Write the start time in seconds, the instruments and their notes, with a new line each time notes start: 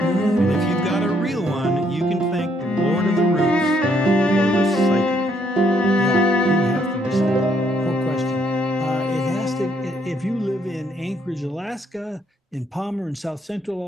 0.01 nylon-string guitar F3 C4, cello C4
0.19 nylon-string guitar G#3
0.36 nylon-string guitar G2, cello B3
0.54 nylon-string guitar F3 D4
0.73 nylon-string guitar F3
0.90 nylon-string guitar F3 D4
1.09 nylon-string guitar F3 D4
1.28 nylon-string guitar D3
1.46 nylon-string guitar C3
1.64 nylon-string guitar F3 F4
1.82 nylon-string guitar F3
2.00 nylon-string guitar F3 F4
2.20 nylon-string guitar F3 F4
2.39 nylon-string guitar C4
2.59 cello G#3
2.77 nylon-string guitar F3 F4
2.97 nylon-string guitar F3
3.17 nylon-string guitar F3 F4
3.38 nylon-string guitar F3 F4, cello D#4
3.61 nylon-string guitar C4
3.82 nylon-string guitar C3, cello D4
4.05 nylon-string guitar G3 F4
4.28 nylon-string guitar G3
4.53 nylon-string guitar G3 F4
4.76 nylon-string guitar G3 F4, cello C4
5.03 nylon-string guitar C4
5.28 cello B3
5.56 nylon-string guitar G3 F4
5.84 nylon-string guitar G3
6.14 nylon-string guitar G3 F4
6.45 nylon-string guitar G3 F4
6.75 nylon-string guitar C4
7.04 nylon-string guitar C3, cello C4
7.12 nylon-string guitar G3
7.20 nylon-string guitar D#4
7.27 nylon-string guitar G4
7.35 nylon-string guitar C5
7.42 nylon-string guitar D#5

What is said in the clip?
Mm-hmm. And if you've got a real one, you can thank the Lord of the Roots for recycling it. Yeah, you have to recycle it. No question. Uh, it has to, if you live in Anchorage, Alaska, in Palmer in South Central